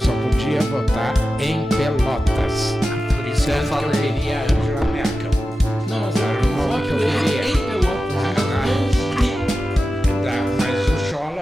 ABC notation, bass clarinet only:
X:1
M:4/4
L:1/16
Q:"Swing 16ths" 1/4=108
K:Gmix
V:1 name="Bass clarinet" clef=bass
A,,2 A,,3 z A,,2 A,,2 A,,2 A,,2 A,,2 | A,,2 A,,3 z3 A,,2 A,,2 A,,2 A,,2 | A,,2 A,,3 z A,,2 A,,2 A,,2 A,,2 G,,2- | G,,2 G,,3 z G,,2 G,,2 G,,2 G,,2 G,,2 |
G,,2 G,,3 z3 G,,2 G,,2 G,,2 G,,2 |]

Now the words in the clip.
só podia votar em Pelotas. Por isso que eu Tanto que eu falei. queria a Angela Merkel. Não, mas eu, Era nome voto que eu queria. em Pelotas, Ah, mas ah. não de. Tá, mas o Chola